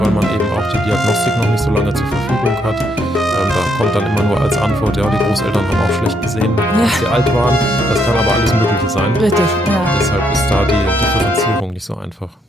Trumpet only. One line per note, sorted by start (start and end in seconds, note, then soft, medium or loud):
0.23 0.39 E5 loud
0.40 0.59 C5 medium
0.58 0.74 D#5 loud
0.75 1.75 F5 loud
1.94 2.11 G#4 loud
2.11 2.30 A#4 loud
2.28 2.47 C5 loud
2.45 2.61 E5 loud
2.62 2.96 E5 loud
3.15 3.48 D#5 loud
3.50 3.85 C5 loud
3.83 3.99 D#5 loud
4.00 4.18 G#5 medium
4.17 4.33 F5 medium
4.34 4.51 D#5 medium
4.52 4.85 F5 loud
5.04 5.37 D#5 loud
5.38 5.57 C5 medium
5.55 5.72 A#4 medium
5.73 6.06 F4 loud